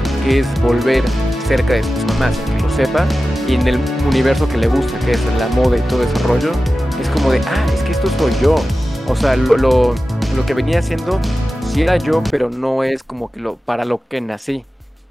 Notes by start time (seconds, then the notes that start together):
Already playing: C#3 E3 G#3 B3 C#4 E4 G#4 B4
0.05 C#2, snare, closed hi-hat
0.18 C#2, closed hi-hat
0.31 kick, open hi-hat
0.43 C#2, closed hi-hat
0.56 A1 A3 C#4 E4 A4 C#5, kick, closed hi-hat
0.69 A1, closed hi-hat
0.81 closed hi-hat
0.94 A1, closed hi-hat
1.07 A1 E4, snare, closed hi-hat
1.20 A1, closed hi-hat
1.32 C#4 E4 A4 C#5, open hi-hat
1.45 A1, closed hi-hat
1.58 A2, kick, closed hi-hat
1.70 A1, closed hi-hat
1.83 C#4, kick, snare, closed hi-hat
1.96 A2, closed hi-hat
2.09 A1, snare, closed hi-hat
2.21 A1, closed hi-hat
2.34 open hi-hat
2.47 A1, closed hi-hat
2.59 D2 D3 F#3 D4 E4 F#4 A4 C#5, kick, closed hi-hat
2.72 D2, closed hi-hat
2.85 closed hi-hat
2.98 D2, closed hi-hat
3.10 D2 D4, snare, closed hi-hat
3.23 D2, closed hi-hat
3.36 D4 F#4 A4 C#5, open hi-hat
3.48 D2, closed hi-hat
3.61 D1, kick, closed hi-hat
3.74 D2, closed hi-hat
3.87 closed hi-hat
3.99 D1, closed hi-hat
4.12 D2, snare, closed hi-hat
4.25 D2, closed hi-hat
4.37 kick, open hi-hat
4.50 D2, closed hi-hat
4.63 B1 B2 D3 D4 F#4 B4 D5, kick, closed hi-hat
4.76 B1, closed hi-hat
4.88 closed hi-hat
5.01 B1, closed hi-hat
5.14 B1 F#4, snare, closed hi-hat
5.26 B1, closed hi-hat
5.39 D4 F#4 B4 D5, open hi-hat
5.52 B1, closed hi-hat
5.64 F#1, kick, closed hi-hat
5.77 B1, closed hi-hat
5.90 A4, kick, snare, closed hi-hat
6.03 F#1, closed hi-hat
6.15 B1, snare, closed hi-hat
6.28 B1, closed hi-hat
6.41 open hi-hat
6.53 B1, closed hi-hat
6.66 C#2 C#3 E3 G#3 B3 C#4 E4 G#4 B4, kick, closed hi-hat
6.79 C#2, closed hi-hat
6.92 closed hi-hat
7.04 C#2, closed hi-hat
7.17 C#2 C#5, snare, closed hi-hat
7.30 C#2, closed hi-hat
7.42 C#4 E4 G#4 B4, open hi-hat
7.55 C#2, closed hi-hat
7.68 C#2, kick, snare, closed hi-hat
7.81 C#2, closed hi-hat, high tom
7.93 kick, closed hi-hat
8.06 G#1, snare, closed hi-hat
8.19 C#2, snare, closed hi-hat
8.31 G#1, snare, closed hi-hat
8.44 kick, mid tom, open hi-hat
8.57 B1, snare, closed hi-hat
8.69 A1 A2 C#3 E3 C#4 E4, kick, closed hi-hat, crash
8.82 A1, closed hi-hat
8.95 closed hi-hat
9.08 A1, closed hi-hat
9.20 A1, snare, closed hi-hat
9.33 A1, closed hi-hat
9.46 closed hi-hat
9.59 A1, closed hi-hat
9.71 A2, kick, closed hi-hat
9.84 A1, closed hi-hat
9.97 kick, closed hi-hat
10.09 A2, closed hi-hat
10.22 A1, snare, closed hi-hat
10.35 A1, closed hi-hat
10.48 closed hi-hat
10.60 A1
10.73 A1 B3, kick, closed hi-hat
10.86 A1, closed hi-hat
10.98 closed hi-hat
11.11 A1, closed hi-hat
11.24 A1, snare, closed hi-hat
11.36 A1, closed hi-hat
11.49 closed hi-hat
11.62 A1, closed hi-hat
11.75 A2, kick, closed hi-hat
11.87 A1, closed hi-hat
12.00 closed hi-hat
12.13 A2, closed hi-hat
12.25 A1, snare, closed hi-hat